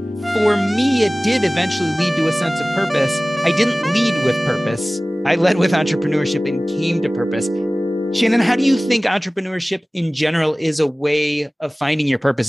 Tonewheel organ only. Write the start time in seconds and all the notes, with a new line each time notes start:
Already playing: G2 A3 B3 D4 F4 G4
1.98 D3 E3 A3 C4 F#4 B4
4.77 G3 D4 F4 A4 B4